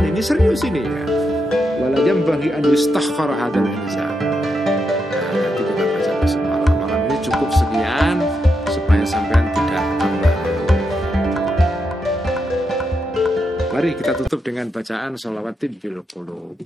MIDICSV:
0, 0, Header, 1, 4, 480
1, 0, Start_track
1, 0, Tempo, 446761
1, 915, Time_signature, 12, 3, 24, 8
1, 15337, End_track
2, 0, Start_track
2, 0, Title_t, "Balafon"
2, 0, Program_c, 0, 12
2, 0, Note_on_c, 0, 74, 75
2, 383, Note_off_c, 0, 74, 0
2, 1154, Note_on_c, 0, 69, 84
2, 1626, Note_on_c, 0, 71, 103
2, 1651, Note_off_c, 0, 69, 0
2, 2110, Note_on_c, 0, 69, 91
2, 2127, Note_off_c, 0, 71, 0
2, 2822, Note_off_c, 0, 69, 0
2, 2835, Note_on_c, 0, 69, 97
2, 3996, Note_off_c, 0, 69, 0
2, 4764, Note_on_c, 0, 76, 90
2, 5011, Note_off_c, 0, 76, 0
2, 5013, Note_on_c, 0, 74, 89
2, 5241, Note_off_c, 0, 74, 0
2, 5253, Note_on_c, 0, 74, 92
2, 5495, Note_off_c, 0, 74, 0
2, 5507, Note_on_c, 0, 72, 95
2, 5742, Note_off_c, 0, 72, 0
2, 5747, Note_on_c, 0, 71, 95
2, 5982, Note_off_c, 0, 71, 0
2, 5982, Note_on_c, 0, 67, 75
2, 6196, Note_off_c, 0, 67, 0
2, 6220, Note_on_c, 0, 69, 79
2, 6447, Note_on_c, 0, 71, 74
2, 6459, Note_off_c, 0, 69, 0
2, 6669, Note_off_c, 0, 71, 0
2, 7627, Note_on_c, 0, 81, 84
2, 7851, Note_on_c, 0, 79, 95
2, 7883, Note_off_c, 0, 81, 0
2, 8073, Note_off_c, 0, 79, 0
2, 8086, Note_on_c, 0, 79, 102
2, 8318, Note_on_c, 0, 77, 95
2, 8327, Note_off_c, 0, 79, 0
2, 8576, Note_on_c, 0, 76, 98
2, 8590, Note_off_c, 0, 77, 0
2, 8814, Note_on_c, 0, 74, 82
2, 8838, Note_off_c, 0, 76, 0
2, 8929, Note_off_c, 0, 74, 0
2, 9067, Note_on_c, 0, 72, 76
2, 9305, Note_on_c, 0, 74, 73
2, 9323, Note_off_c, 0, 72, 0
2, 9537, Note_off_c, 0, 74, 0
2, 9804, Note_on_c, 0, 79, 104
2, 10268, Note_on_c, 0, 83, 103
2, 10299, Note_off_c, 0, 79, 0
2, 10502, Note_on_c, 0, 81, 80
2, 10524, Note_off_c, 0, 83, 0
2, 10743, Note_on_c, 0, 79, 93
2, 10761, Note_off_c, 0, 81, 0
2, 10993, Note_on_c, 0, 74, 95
2, 11001, Note_off_c, 0, 79, 0
2, 11224, Note_on_c, 0, 71, 75
2, 11246, Note_off_c, 0, 74, 0
2, 11475, Note_on_c, 0, 72, 85
2, 11481, Note_off_c, 0, 71, 0
2, 11585, Note_off_c, 0, 72, 0
2, 11715, Note_on_c, 0, 74, 65
2, 12165, Note_off_c, 0, 74, 0
2, 12470, Note_on_c, 0, 77, 89
2, 12903, Note_off_c, 0, 77, 0
2, 12949, Note_on_c, 0, 74, 90
2, 13051, Note_off_c, 0, 74, 0
2, 13187, Note_on_c, 0, 72, 95
2, 13420, Note_off_c, 0, 72, 0
2, 13433, Note_on_c, 0, 71, 80
2, 13533, Note_off_c, 0, 71, 0
2, 13654, Note_on_c, 0, 72, 88
2, 14140, Note_off_c, 0, 72, 0
2, 14141, Note_on_c, 0, 69, 93
2, 14608, Note_on_c, 0, 72, 82
2, 14623, Note_off_c, 0, 69, 0
2, 15083, Note_on_c, 0, 74, 86
2, 15096, Note_off_c, 0, 72, 0
2, 15337, Note_off_c, 0, 74, 0
2, 15337, End_track
3, 0, Start_track
3, 0, Title_t, "Kora"
3, 0, Program_c, 1, 46
3, 0, Note_on_c, 1, 43, 77
3, 0, Note_on_c, 1, 50, 75
3, 0, Note_on_c, 1, 55, 69
3, 0, Note_on_c, 1, 69, 59
3, 0, Note_on_c, 1, 72, 61
3, 264, Note_off_c, 1, 72, 0
3, 418, Note_off_c, 1, 55, 0
3, 431, Note_on_c, 1, 55, 63
3, 540, Note_off_c, 1, 43, 0
3, 670, Note_off_c, 1, 69, 0
3, 674, Note_on_c, 1, 69, 64
3, 897, Note_off_c, 1, 50, 0
3, 910, Note_on_c, 1, 50, 72
3, 969, Note_off_c, 1, 55, 0
3, 1152, Note_on_c, 1, 64, 63
3, 1381, Note_off_c, 1, 64, 0
3, 1386, Note_on_c, 1, 64, 60
3, 1636, Note_on_c, 1, 57, 77
3, 2090, Note_off_c, 1, 69, 0
3, 2109, Note_on_c, 1, 62, 86
3, 2595, Note_on_c, 1, 65, 63
3, 2659, Note_off_c, 1, 64, 0
3, 2833, Note_off_c, 1, 62, 0
3, 2838, Note_on_c, 1, 62, 82
3, 2841, Note_off_c, 1, 62, 0
3, 2841, Note_on_c, 1, 62, 59
3, 3318, Note_off_c, 1, 62, 0
3, 3322, Note_on_c, 1, 62, 75
3, 3424, Note_off_c, 1, 50, 0
3, 3558, Note_on_c, 1, 67, 60
3, 3781, Note_off_c, 1, 57, 0
3, 3800, Note_on_c, 1, 43, 87
3, 3918, Note_on_c, 1, 79, 76
3, 4042, Note_on_c, 1, 77, 68
3, 4159, Note_on_c, 1, 76, 61
3, 4224, Note_off_c, 1, 65, 0
3, 4276, Note_on_c, 1, 74, 70
3, 4397, Note_on_c, 1, 72, 69
3, 4511, Note_off_c, 1, 76, 0
3, 4516, Note_on_c, 1, 50, 81
3, 4516, Note_on_c, 1, 76, 75
3, 4580, Note_off_c, 1, 77, 0
3, 4636, Note_off_c, 1, 72, 0
3, 4640, Note_on_c, 1, 72, 74
3, 4756, Note_off_c, 1, 74, 0
3, 4760, Note_on_c, 1, 74, 70
3, 4881, Note_off_c, 1, 76, 0
3, 4885, Note_on_c, 1, 76, 66
3, 4919, Note_off_c, 1, 79, 0
3, 5002, Note_off_c, 1, 74, 0
3, 5006, Note_on_c, 1, 55, 88
3, 5006, Note_on_c, 1, 74, 75
3, 5075, Note_off_c, 1, 67, 0
3, 5124, Note_off_c, 1, 72, 0
3, 5127, Note_off_c, 1, 62, 0
3, 5128, Note_on_c, 1, 72, 75
3, 5243, Note_on_c, 1, 71, 66
3, 5357, Note_off_c, 1, 72, 0
3, 5361, Note_on_c, 1, 72, 70
3, 5479, Note_off_c, 1, 71, 0
3, 5484, Note_on_c, 1, 71, 70
3, 5599, Note_on_c, 1, 69, 70
3, 5704, Note_off_c, 1, 55, 0
3, 5716, Note_on_c, 1, 55, 67
3, 5718, Note_on_c, 1, 67, 61
3, 5836, Note_on_c, 1, 65, 66
3, 5900, Note_off_c, 1, 76, 0
3, 5954, Note_off_c, 1, 67, 0
3, 5958, Note_on_c, 1, 67, 60
3, 6078, Note_off_c, 1, 69, 0
3, 6083, Note_on_c, 1, 69, 63
3, 6186, Note_off_c, 1, 55, 0
3, 6197, Note_off_c, 1, 74, 0
3, 6198, Note_on_c, 1, 55, 77
3, 6200, Note_off_c, 1, 67, 0
3, 6204, Note_on_c, 1, 67, 66
3, 6314, Note_off_c, 1, 43, 0
3, 6318, Note_off_c, 1, 65, 0
3, 6322, Note_on_c, 1, 65, 65
3, 6439, Note_on_c, 1, 64, 69
3, 6566, Note_on_c, 1, 62, 76
3, 6637, Note_off_c, 1, 72, 0
3, 6666, Note_off_c, 1, 50, 0
3, 6679, Note_on_c, 1, 50, 77
3, 6738, Note_off_c, 1, 55, 0
3, 6805, Note_off_c, 1, 71, 0
3, 6918, Note_off_c, 1, 64, 0
3, 6922, Note_on_c, 1, 64, 65
3, 6986, Note_off_c, 1, 65, 0
3, 7152, Note_off_c, 1, 64, 0
3, 7156, Note_on_c, 1, 64, 62
3, 7394, Note_on_c, 1, 57, 90
3, 7498, Note_off_c, 1, 69, 0
3, 7721, Note_off_c, 1, 67, 0
3, 7867, Note_off_c, 1, 62, 0
3, 7871, Note_on_c, 1, 62, 83
3, 8354, Note_on_c, 1, 65, 65
3, 8419, Note_off_c, 1, 64, 0
3, 8588, Note_off_c, 1, 62, 0
3, 8593, Note_on_c, 1, 62, 69
3, 8595, Note_off_c, 1, 62, 0
3, 8595, Note_on_c, 1, 62, 64
3, 9065, Note_off_c, 1, 62, 0
3, 9070, Note_on_c, 1, 62, 66
3, 9193, Note_off_c, 1, 50, 0
3, 9319, Note_on_c, 1, 67, 67
3, 9539, Note_off_c, 1, 57, 0
3, 9564, Note_on_c, 1, 43, 78
3, 9567, Note_on_c, 1, 81, 67
3, 9685, Note_on_c, 1, 79, 67
3, 9803, Note_on_c, 1, 77, 67
3, 9926, Note_on_c, 1, 76, 65
3, 9991, Note_off_c, 1, 65, 0
3, 10045, Note_on_c, 1, 74, 64
3, 10163, Note_off_c, 1, 76, 0
3, 10168, Note_on_c, 1, 76, 65
3, 10232, Note_off_c, 1, 77, 0
3, 10289, Note_on_c, 1, 50, 82
3, 10291, Note_on_c, 1, 77, 68
3, 10399, Note_off_c, 1, 76, 0
3, 10403, Note_on_c, 1, 76, 62
3, 10501, Note_off_c, 1, 81, 0
3, 10521, Note_off_c, 1, 74, 0
3, 10525, Note_on_c, 1, 74, 71
3, 10653, Note_on_c, 1, 72, 60
3, 10686, Note_off_c, 1, 79, 0
3, 10770, Note_on_c, 1, 55, 74
3, 10770, Note_on_c, 1, 71, 74
3, 10836, Note_off_c, 1, 67, 0
3, 10874, Note_off_c, 1, 62, 0
3, 10885, Note_off_c, 1, 72, 0
3, 10889, Note_on_c, 1, 72, 72
3, 11003, Note_off_c, 1, 71, 0
3, 11008, Note_on_c, 1, 71, 67
3, 11128, Note_on_c, 1, 69, 66
3, 11238, Note_off_c, 1, 71, 0
3, 11243, Note_on_c, 1, 71, 66
3, 11307, Note_off_c, 1, 72, 0
3, 11363, Note_off_c, 1, 69, 0
3, 11364, Note_off_c, 1, 77, 0
3, 11367, Note_on_c, 1, 69, 60
3, 11475, Note_off_c, 1, 55, 0
3, 11485, Note_off_c, 1, 71, 0
3, 11487, Note_on_c, 1, 55, 74
3, 11490, Note_on_c, 1, 71, 63
3, 11514, Note_off_c, 1, 76, 0
3, 11598, Note_off_c, 1, 69, 0
3, 11602, Note_on_c, 1, 69, 62
3, 11715, Note_off_c, 1, 74, 0
3, 11730, Note_on_c, 1, 67, 59
3, 11844, Note_on_c, 1, 65, 62
3, 11952, Note_off_c, 1, 55, 0
3, 11960, Note_on_c, 1, 64, 56
3, 11965, Note_on_c, 1, 55, 67
3, 12078, Note_off_c, 1, 43, 0
3, 12080, Note_on_c, 1, 62, 69
3, 12195, Note_off_c, 1, 64, 0
3, 12199, Note_on_c, 1, 64, 72
3, 12264, Note_off_c, 1, 65, 0
3, 12320, Note_on_c, 1, 65, 71
3, 12435, Note_on_c, 1, 53, 75
3, 12496, Note_off_c, 1, 50, 0
3, 12496, Note_off_c, 1, 55, 0
3, 12499, Note_off_c, 1, 64, 0
3, 12811, Note_off_c, 1, 71, 0
3, 12916, Note_on_c, 1, 74, 57
3, 13018, Note_off_c, 1, 69, 0
3, 13155, Note_on_c, 1, 60, 70
3, 13247, Note_off_c, 1, 67, 0
3, 13632, Note_off_c, 1, 60, 0
3, 13636, Note_on_c, 1, 60, 77
3, 13884, Note_off_c, 1, 62, 0
3, 13946, Note_off_c, 1, 65, 0
3, 14106, Note_off_c, 1, 74, 0
3, 14115, Note_on_c, 1, 72, 58
3, 14360, Note_on_c, 1, 65, 75
3, 14590, Note_off_c, 1, 72, 0
3, 14594, Note_on_c, 1, 72, 60
3, 14821, Note_off_c, 1, 65, 0
3, 14826, Note_on_c, 1, 65, 68
3, 14949, Note_off_c, 1, 53, 0
3, 15337, Note_off_c, 1, 60, 0
3, 15337, Note_off_c, 1, 65, 0
3, 15337, Note_off_c, 1, 72, 0
3, 15337, End_track
4, 0, Start_track
4, 0, Title_t, "Calabash"
4, 75, Note_on_c, 9, 38, 19
4, 183, Note_off_c, 9, 38, 0
4, 193, Note_on_c, 9, 38, 16
4, 300, Note_off_c, 9, 38, 0
4, 421, Note_on_c, 9, 36, 59
4, 528, Note_off_c, 9, 36, 0
4, 662, Note_on_c, 9, 38, 63
4, 769, Note_off_c, 9, 38, 0
4, 788, Note_on_c, 9, 38, 18
4, 895, Note_off_c, 9, 38, 0
4, 6686, Note_on_c, 9, 36, 80
4, 6793, Note_off_c, 9, 36, 0
4, 7163, Note_on_c, 9, 36, 70
4, 7163, Note_on_c, 9, 38, 80
4, 7270, Note_off_c, 9, 36, 0
4, 7270, Note_off_c, 9, 38, 0
4, 7403, Note_on_c, 9, 38, 22
4, 7511, Note_off_c, 9, 38, 0
4, 7641, Note_on_c, 9, 38, 21
4, 7749, Note_off_c, 9, 38, 0
4, 7881, Note_on_c, 9, 38, 82
4, 7988, Note_off_c, 9, 38, 0
4, 8002, Note_on_c, 9, 38, 21
4, 8109, Note_off_c, 9, 38, 0
4, 8122, Note_on_c, 9, 36, 64
4, 8229, Note_off_c, 9, 36, 0
4, 8243, Note_on_c, 9, 38, 22
4, 8350, Note_off_c, 9, 38, 0
4, 8603, Note_on_c, 9, 36, 74
4, 8603, Note_on_c, 9, 38, 72
4, 8710, Note_off_c, 9, 36, 0
4, 8710, Note_off_c, 9, 38, 0
4, 8727, Note_on_c, 9, 38, 22
4, 8834, Note_off_c, 9, 38, 0
4, 8960, Note_on_c, 9, 38, 22
4, 9067, Note_off_c, 9, 38, 0
4, 9078, Note_on_c, 9, 36, 69
4, 9185, Note_off_c, 9, 36, 0
4, 9315, Note_on_c, 9, 38, 68
4, 9422, Note_off_c, 9, 38, 0
4, 9549, Note_on_c, 9, 36, 69
4, 9549, Note_on_c, 9, 38, 21
4, 9657, Note_off_c, 9, 36, 0
4, 9657, Note_off_c, 9, 38, 0
4, 10036, Note_on_c, 9, 36, 75
4, 10036, Note_on_c, 9, 38, 76
4, 10143, Note_off_c, 9, 36, 0
4, 10143, Note_off_c, 9, 38, 0
4, 10281, Note_on_c, 9, 38, 21
4, 10389, Note_off_c, 9, 38, 0
4, 10530, Note_on_c, 9, 38, 20
4, 10637, Note_off_c, 9, 38, 0
4, 10646, Note_on_c, 9, 38, 21
4, 10751, Note_off_c, 9, 38, 0
4, 10751, Note_on_c, 9, 38, 66
4, 10858, Note_off_c, 9, 38, 0
4, 10881, Note_on_c, 9, 38, 20
4, 10989, Note_off_c, 9, 38, 0
4, 11007, Note_on_c, 9, 36, 67
4, 11115, Note_off_c, 9, 36, 0
4, 11485, Note_on_c, 9, 36, 67
4, 11485, Note_on_c, 9, 38, 70
4, 11593, Note_off_c, 9, 36, 0
4, 11593, Note_off_c, 9, 38, 0
4, 11603, Note_on_c, 9, 38, 22
4, 11710, Note_off_c, 9, 38, 0
4, 11849, Note_on_c, 9, 36, 34
4, 11956, Note_off_c, 9, 36, 0
4, 11969, Note_on_c, 9, 36, 43
4, 12076, Note_off_c, 9, 36, 0
4, 12093, Note_on_c, 9, 36, 45
4, 12201, Note_off_c, 9, 36, 0
4, 12209, Note_on_c, 9, 38, 52
4, 12317, Note_off_c, 9, 38, 0
4, 12335, Note_on_c, 9, 38, 51
4, 12442, Note_off_c, 9, 38, 0
4, 12447, Note_on_c, 9, 36, 65
4, 12555, Note_off_c, 9, 36, 0
4, 12798, Note_on_c, 9, 38, 40
4, 12905, Note_off_c, 9, 38, 0
4, 13166, Note_on_c, 9, 36, 54
4, 13166, Note_on_c, 9, 38, 20
4, 13273, Note_off_c, 9, 36, 0
4, 13273, Note_off_c, 9, 38, 0
4, 13286, Note_on_c, 9, 38, 46
4, 13393, Note_off_c, 9, 38, 0
4, 13404, Note_on_c, 9, 38, 18
4, 13511, Note_off_c, 9, 38, 0
4, 13644, Note_on_c, 9, 38, 21
4, 13752, Note_off_c, 9, 38, 0
4, 13756, Note_on_c, 9, 38, 49
4, 13863, Note_off_c, 9, 38, 0
4, 13878, Note_on_c, 9, 36, 51
4, 13985, Note_off_c, 9, 36, 0
4, 13994, Note_on_c, 9, 38, 18
4, 14102, Note_off_c, 9, 38, 0
4, 14127, Note_on_c, 9, 38, 19
4, 14235, Note_off_c, 9, 38, 0
4, 14242, Note_on_c, 9, 38, 45
4, 14350, Note_off_c, 9, 38, 0
4, 14604, Note_on_c, 9, 36, 51
4, 14712, Note_off_c, 9, 36, 0
4, 14726, Note_on_c, 9, 38, 44
4, 14833, Note_off_c, 9, 38, 0
4, 14839, Note_on_c, 9, 38, 17
4, 14947, Note_off_c, 9, 38, 0
4, 15201, Note_on_c, 9, 38, 39
4, 15308, Note_off_c, 9, 38, 0
4, 15337, End_track
0, 0, End_of_file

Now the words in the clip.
Ini serius ini ya. Walajam bagi an yustahkar hadal ilzam. Nah nanti kita baca besok malam. Malam ini cukup sekian supaya sampean tidak tambah ngeluh ya. Mari kita tutup dengan bacaan salawatin bil qulub.